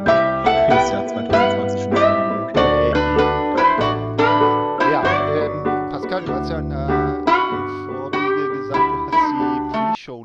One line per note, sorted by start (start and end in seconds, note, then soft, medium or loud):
0.06 0.86 C2 medium
0.06 0.42 G3 medium
0.06 0.44 C4 medium
0.06 0.44 E4 medium
0.06 0.44 G4 medium
0.06 0.42 G4 medium
0.06 0.43 B4 medium
0.06 0.46 E5 medium
0.44 0.67 A3 medium
0.44 0.69 C4 soft
0.44 0.68 E4 soft
0.44 0.67 A4 medium
0.44 0.68 B4 medium
0.44 0.70 F#5 medium
0.68 1.10 B3 medium
0.68 1.07 E4 medium
0.68 1.06 G4 medium
0.68 1.05 B4 medium
0.68 1.27 B4 medium
0.68 1.15 G5 medium
1.07 1.26 A#3 medium
1.07 1.30 E4 soft
1.07 1.30 B4 soft
1.15 1.33 F#5 medium
1.29 2.10 G2 medium
1.29 1.89 B3 medium
1.29 1.91 E4 medium
1.29 1.90 G4 medium
1.29 1.92 B4 medium
1.29 1.89 B4 medium
1.29 1.95 F#5 medium
1.91 2.39 G3 medium
1.91 2.30 C4 medium
1.91 2.30 E4 medium
1.91 2.30 G4 medium
1.91 2.29 B4 medium
1.96 2.41 G4 medium
1.96 2.40 E5 medium
2.30 2.55 C4 soft
2.30 2.54 E4 soft
2.30 2.54 B4 medium
2.54 3.35 D2 medium
2.54 2.91 F#3 medium
2.54 2.92 D4 medium
2.54 2.92 F#4 medium
2.54 2.91 F#4 medium
2.54 2.92 A4 medium
2.54 2.93 C5 medium
2.54 2.95 D5 medium
2.93 3.15 D3 medium
2.93 3.15 D4 soft
2.93 3.16 D4 medium
2.93 3.15 F#4 soft
2.93 3.16 B4 medium
3.15 3.52 D3 medium
3.15 3.54 D4 medium
3.15 3.52 D4 medium
3.15 3.54 F#4 medium
3.15 3.53 A4 medium
3.15 3.53 B4 medium
3.54 3.77 E3 medium
3.54 3.77 D4 soft
3.54 3.78 E4 medium
3.54 3.77 F#4 soft
3.54 3.77 C5 medium
3.58 3.80 C5 medium
3.77 4.58 A1 medium
3.77 3.90 F#3 medium
3.77 4.40 D4 medium
3.77 4.40 F#4 medium
3.77 3.91 F#4 medium
3.77 4.39 A4 medium
3.77 3.90 D5 medium
4.18 4.75 D3 medium
4.18 4.75 D4 medium
4.18 4.75 B4 medium
4.40 4.78 D4 medium
4.40 4.78 F#4 medium
4.40 4.77 A4 medium
4.78 5.01 E3 medium
4.78 5.01 D4 soft
4.78 5.01 E4 medium
4.78 5.01 F#4 soft
4.78 5.02 C5 soft
4.78 5.04 C5 medium
5.02 5.83 G1 medium
5.02 6.23 F#3 medium
5.02 5.40 D4 medium
5.02 5.40 F#4 medium
5.02 6.86 F#4 medium
5.02 5.39 B4 medium
5.02 6.23 D5 medium
5.41 5.64 D4 soft
5.41 5.64 F#4 soft
5.41 5.64 B4 medium
5.65 6.02 D4 medium
5.65 6.02 F#4 medium
5.65 6.01 B4 medium
6.02 6.26 D4 soft
6.02 6.27 F#4 medium
6.02 6.26 B4 medium
6.23 7.07 D2 loud
6.23 6.85 E3 medium
6.23 6.86 C5 medium
6.27 6.89 D4 medium
6.27 6.89 F#4 medium
6.27 6.90 B4 medium
6.88 7.26 D4 medium
6.88 7.26 F#4 medium
6.88 7.26 G4 medium
6.88 7.24 B4 medium
7.26 7.50 D4 soft
7.26 7.50 F#4 medium
7.26 8.13 F#4 medium
7.26 7.50 B4 soft
7.51 8.76 G1 medium
7.51 7.89 D4 medium
7.51 7.89 F#4 medium
7.51 7.87 B4 medium
7.88 8.12 D4 soft
7.88 8.13 F#4 soft
7.88 8.13 B4 soft
8.13 8.50 D4 medium
8.13 8.24 F#4 medium
8.13 8.49 G4 medium
8.13 8.49 B4 medium
8.24 8.77 G4 medium
8.50 8.75 D4 soft
8.50 8.74 B4 soft
8.74 9.00 D2 medium
8.74 9.14 D4 medium
8.74 9.12 E4 medium
8.74 9.14 F#4 soft
8.74 9.13 G4 soft
8.74 9.12 B4 medium
9.12 9.70 D2 medium
9.12 9.77 D4 medium
9.12 9.38 D4 soft
9.12 9.38 F#4 soft
9.12 9.37 B4 soft
9.39 9.95 D4 medium
9.39 9.95 F#4 medium
9.39 9.95 G4 medium
9.39 9.95 B4 medium
9.74 9.95 A3 medium